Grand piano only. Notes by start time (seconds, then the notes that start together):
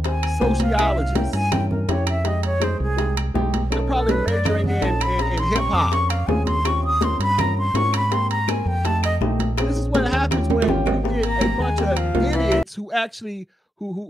0.05 C4 G4 C5
0.41 C4 G4 C5
0.77 C#4 E4 A#4
1.15 C#4 E4 A#4
1.52 C#4 E4 A#4
1.88 C#4 E4 G4
2.24 G#3 D#4 G4
2.60 G#3 D#4 G#4
2.97 G#3 D#4 G4
3.34 G#3 D#4 G4
3.70 C#4 D#4 A4
4.07 C#4 D#4 A4
4.45 C#4 D#4 G#4
4.81 C#4 D#4 A4
5.18 C4 C#4 G#4
5.54 C4 C#4 G4
5.91 C4 C#4 A#4
6.28 C4 C#4 G#4
6.65 C4 C#4 F4 G4
7.02 C4 C#4 F4 A#4
7.38 C4 C#4 F4 A#4
7.75 C4 C#4 F4 A#4
8.10 A#3 C4 G4
8.47 A#3 C4 A#4
8.85 A3 D#4 G4
9.21 A3 D#4 G4
9.59 C4 C#4 G#4
9.95 C4 C#4 G#4
10.32 C#4 F4 G4
10.51 G5
10.68 C#4 F4 G4 F5
10.86 D#5
11.03 A#3 C4 G4
11.41 A#3 C4 G4
11.78 A#3 C4 G4
12.15 A#3 C4 F4
12.52 A#3 C#4 E4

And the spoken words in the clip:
sociologists. They're probably majoring in in, in hip hop. this is what happens when you get a bunch of idiots who actually who who